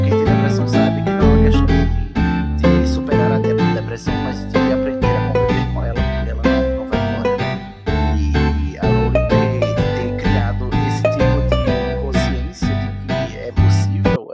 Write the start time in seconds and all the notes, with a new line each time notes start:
Already playing: C4 C5
0.11 A3 A4
0.25 A1 C#3 E3 G3 A3 C#4 G4
0.60 B2 B3
0.73 C#3 E3 A3 C#4 E4 G4
1.07 G3 G4
1.20 E1 C#3 E3 A3 C#4 G4 A4
1.54 C#3 C#4
1.68 C#3 E3 A3 C#4 G4
2.15 D2 D3 F3 C4 D4 A4
2.63 D3 F3 C4 D4 A4 C5
3.11 A1 D3 F3 A3 C4 D4 A4
3.44 A3 A4
3.58 D3 F3 C4 D4 A4
4.06 G1 D3 G3 B3 D4 G4
4.54 D3 G3 B3 C4 D4 G4 C5
5.02 A1 D3 G3 B3 D4 G4 B4
5.35 B3 B4
5.48 B1 D3 G3 B3 D4 G4
5.96 C2 C3 G3 B3 E4 G4
6.44 C3 G3 B3 C4 E4 G4 C5
6.92 G1 C3 G3 A#3 B3 E4 G4 A#4
7.25 B3 B4
7.38 C3 G3 B3 E4 G4
7.86 D2 D3 A3 C4 F#4 A4
8.34 D3 A3 C4 F#4 A4
8.82 B1 D3 A3 C4 F#4 A4
9.15 D#5
9.29 A1 D3 A3 C4 F#4 A4 C5
9.62 D5
9.76 G1 D3 G3 B3 D4 G4 B4
10.24 G1 D3 G3 B3 D4 G4
10.72 A1 D3 G3 B3 D4 G4
11.05 D#5
11.19 B1 D3 G3 B3 D4 G4 C5
11.52 D5
11.67 C2 C3 G3 B3 E4 G4 B4
12.14 C3 G3 B3 E4 G4
12.62 G1 C3 G3 B3 E4 G4
13.09 C3 G3 B3 E4 G4
13.56 G2 E3 B3 D4 G4
14.04 F2 E3 B3 D4 G4 B4